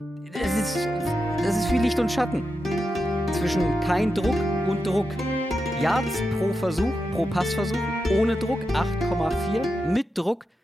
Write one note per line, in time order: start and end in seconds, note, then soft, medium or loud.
0.00 0.24 D3 loud
0.00 0.43 D4 medium
0.35 1.95 C4 medium
0.42 0.97 D2 medium
0.42 1.02 D3 medium
0.42 1.13 D4 medium
0.75 1.00 F4 medium
1.00 1.38 F4 medium
1.05 1.60 A1 medium
1.05 1.38 D#3 medium
1.05 1.76 D#4 medium
1.38 1.68 F3 medium
1.38 1.69 F4 medium
1.69 2.78 D2 medium
1.69 1.81 F3 medium
1.69 1.82 F4 medium
1.77 3.21 D#4 medium
1.83 2.61 F3 medium
1.83 2.71 F4 medium
2.64 2.94 G3 medium
2.64 2.77 G4 medium
2.71 3.34 F4 medium
2.78 2.95 G4 medium
2.95 3.51 D2 medium
2.95 3.26 G3 medium
2.95 3.52 G4 medium
3.28 3.41 D#3 medium
3.28 3.40 D#4 medium
3.34 3.60 F4 medium
3.41 3.59 D#3 medium
3.41 4.85 D#4 medium
3.52 4.23 G4 medium
3.60 4.15 A1 medium
3.60 4.24 F3 medium
3.60 4.32 F4 medium
4.24 5.33 D2 medium
4.24 4.36 G3 medium
4.24 4.36 G4 medium
4.32 5.67 F4 medium
4.32 5.62 G4 medium
4.38 5.15 G3 medium
5.19 5.51 C4 medium
5.19 6.25 C5 medium
5.51 6.06 D2 medium
5.51 6.16 A#3 medium
5.51 5.58 A#4 loud
5.58 5.65 A#4 medium
5.66 5.72 A#4 medium
5.72 5.80 A#4 medium
5.81 5.89 A#4 medium
5.90 5.95 A#4 medium
5.96 6.03 A#4 medium
6.03 6.78 G4 medium
6.03 6.20 A#4 medium
6.14 6.70 A1 medium
6.14 6.79 A3 medium
6.14 7.31 A4 medium
6.78 7.88 D2 loud
6.78 7.39 G3 medium
6.78 8.03 G4 medium
7.40 7.74 A3 medium
7.40 7.80 A4 medium
7.74 8.06 A#3 medium
7.74 8.11 A#4 medium
8.05 8.60 D2 medium
8.05 8.70 A3 medium
8.05 9.22 A4 medium
8.68 9.24 A1 medium
8.68 9.33 G3 medium
8.68 9.30 G4 medium
9.01 9.63 F4 medium
9.31 9.97 D2 loud
9.31 9.94 G3 medium
9.31 9.97 G4 medium
9.64 9.97 F4 medium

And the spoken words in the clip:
das ist, das ist viel Licht und Schatten. zwischen kein Druck und Druck. Yards pro Versuch, pro Passversuch, ohne Druck 8,4, mit Druck